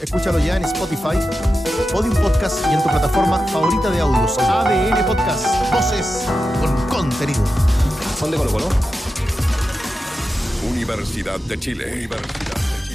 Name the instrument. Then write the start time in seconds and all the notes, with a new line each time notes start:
grand piano
0.13 E3 E5
0.26 B3
0.39 G3
0.51 E4
0.64 E3 F#5
0.77 B3
0.90 G3
1.03 E4
1.15 E3 E5
1.28 B3
1.40 G3
1.53 E4
1.65 E3 B4
1.72 A4
1.78 B3 B4
1.90 A3
2.03 F#4
2.16 E3 D#5
2.28 B3
2.40 A3
2.51 F#4
2.64 E3 G5
2.77 B3
2.88 A3 F#5
3.03 F#4
3.14 E3 G5
3.27 B3
3.39 G3
3.52 G4
3.63 E3 B5
3.77 B3
3.89 G3
4.02 G4
4.14 A3 A5
4.27 C4
4.39 F#4 G5
4.53 C4
4.66 B2 F#5
4.79 A3
4.92 F#3 F#5
5.06 B3
5.18 B2 A5
5.33 A3
5.44 F#3 G5
5.60 B3
5.72 B2 F#5
5.87 A3
6.00 F#3
6.14 B3
6.27 E2 B2 G3 B3 E4 G4 E5